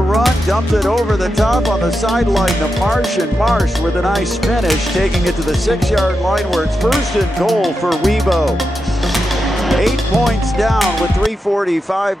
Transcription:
Already playing: D#3 A#3 C#4 G#4 C5
0.00 C#2
0.14 G#3, closed hi-hat
0.26 D#2 C#4, kick, clap, closed hi-hat
0.32 closed hi-hat
0.36 closed hi-hat
0.42 closed hi-hat
0.45 closed hi-hat
0.50 closed hi-hat
0.70 D#4, kick, closed hi-hat
0.82 C#4, closed hi-hat
0.98 A#4, closed hi-hat
1.10 F1 A#4, kick
1.25 G#3
1.38 A#1 G#3 F4 D5, kick, cross-stick, closed hi-hat
1.53 D4, closed hi-hat
1.65 cross-stick
1.81 F3
1.93 A#3 F5, closed hi-hat
2.09 cross-stick, closed hi-hat
2.21 G#1
2.37 F3, cross-stick, closed hi-hat
2.49 F3 D5, kick, clap, closed hi-hat
2.64 A#3, closed hi-hat
2.72 closed hi-hat
2.77 A#4, kick, cross-stick
2.82 closed hi-hat
2.86 kick
2.92 kick, closed hi-hat
3.04 G#3, cross-stick, closed hi-hat
3.20 D4, closed hi-hat
3.32 A#1
3.48 F3, cross-stick
3.60 A#1 A#3 A#4, kick, closed hi-hat
3.75 cross-stick, closed hi-hat
4.03 F3
4.15 F3, cross-stick, closed hi-hat
4.31 A#3, closed hi-hat
4.43 G#1 A#4, cross-stick
4.59 closed hi-hat
4.62 closed hi-hat
4.65 closed hi-hat
4.68 G#3, kick, clap, closed hi-hat
4.71 closed hi-hat
4.87 D4, cross-stick, closed hi-hat
4.89 cross-stick
4.95 cross-stick
4.99 F1
5.14 F3, kick, cross-stick, closed hi-hat
5.26 A#3, closed hi-hat
5.42 closed hi-hat
5.48 closed hi-hat
5.54 kick, cross-stick, closed hi-hat
5.62 closed hi-hat
5.70 F3
5.82 C#2 C#3 F3 C#4 C#5, kick, closed hi-hat
5.98 C4, cross-stick, closed hi-hat
6.10 C5
6.38 G#3 D#5, cross-stick, closed hi-hat
6.53 C#4, cross-stick, closed hi-hat
6.65 G#1
6.81 F3, closed hi-hat
6.93 C4 F5, kick, cross-stick, clap, closed hi-hat
7.21 kick, closed hi-hat
7.37 F3, closed hi-hat
7.49 F3, closed hi-hat
7.64 C4, cross-stick
7.77 C5
7.92 cross-stick
8.04 C#2 G#3, closed hi-hat
8.20 C#4, closed hi-hat
8.32 cross-stick
8.48 F3, closed hi-hat
8.60 C4, cross-stick, closed hi-hat
8.75 closed hi-hat
8.88 G#1
9.03 F3, cross-stick
9.06 cross-stick
9.09 cross-stick
9.12 G#1, cross-stick
9.15 F3, cross-stick, clap, closed hi-hat
9.19 cross-stick
9.23 cross-stick, closed hi-hat
9.27 cross-stick
9.31 C4, cross-stick
9.43 C#4
9.59 G#3, closed hi-hat
9.71 G#1 C5, cross-stick, high tom
9.86 G#1 C#4, snare, closed hi-hat
9.99 cross-stick
10.14 F3, closed hi-hat, mid tom
10.27 G#1 G3 G#3 D#4 G4 C5 G5, cross-stick, closed hi-hat
10.42 C4
10.54 C5
10.70 kick
10.82 G#3, clap, closed hi-hat
10.98 D#4, cross-stick, closed hi-hat
11.10 D#1 F5, kick

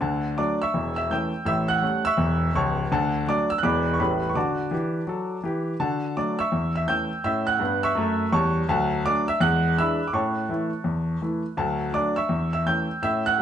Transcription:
0.01 D2 D3 A4 F#5 A5
0.37 F#3 A3 D4 D5 D6
0.62 E5 C#6 E6
0.74 E1 E2
0.96 E5 E6
1.11 E3 A3 C#4 G5 E6 G6
1.45 A1 A2 E5 E6
1.68 F#5 F#6
1.82 G3 A3 C#4
2.05 E5 C#6 E6
2.17 E1 E2
2.55 C#1 C#2 C#5 A5 C#6
2.92 D2 D3 A4 F#5 A5
3.27 F#3 A3 D4 D5 D6
3.50 E6
3.58 F#6
3.63 E1 E2 E3 G#3 B3 D5 B5 D6
3.94 C#6
3.99 A1 A2 G3 A3 C#4 B4 B5
4.29 C#6
4.35 D3 F#4 D5 A5 D6
4.71 E3 G4
5.07 F#3 A4
5.43 E3 G4
5.80 D3 F#4 A4 F#5 A5
6.16 F#3 A3 D4 D5 D6
6.39 E5 C#6 E6
6.52 E2
6.76 E5 E6
6.87 E3 A3 C#4 G5 E6 G6
7.24 A2 C#4 E5 E6
7.47 F#5 F#6
7.59 G2 B3
7.83 E5 C#6 E6
7.95 F#2 A3
8.32 E2 G3 C#5 A5 C#6
8.69 D2 F#3 A4 F#5 A5
9.05 F#3 A3 D4 D5 D6
9.28 E5 E6
9.40 E2 G#3 F#5 F#6
9.78 E3 G#3 D4 E5 B5 E6
10.08 D6
10.13 A2 C#4 C#5 A5 C#6
10.49 E3 A3 E4
10.84 E2
11.22 E3 A3 E4
11.57 D2 F#3 A4 F#5 A5
11.93 F#3 A3 D4 D5 D6
12.16 E5 C#6 E6
12.29 E2
12.53 E5 E6
12.66 E3 A3 C#4 G5 E6 G6
13.02 A2 C#4 E5 E6
13.26 F#5 F#6
13.38 G3 A3

